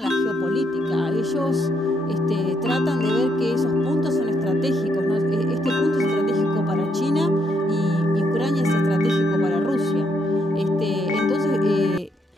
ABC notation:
X:1
M:4/4
L:1/16
Q:"Swing 16ths" 1/4=80
K:C
V:1 name="Synth texture"
[Dd]16- | [Dd]16- | [Dd]16- | [Dd]16 |]
V:2 name="Vibraphone"
[CEG]12- [CEG]2 [CEG]2 | [CEG]12- [CEG]2 [CEG]2 | [^G,D=G]12- [^G,D=G]2 [^G,D=G]2 | [^G,D=G]8- [^G,D=G]3 [^G,D=G]4- [^G,D=G] |]
V:3 name="Ambient pad"
[E,G]16- | [E,G]16- | [E,G]16- | [E,G]16 |]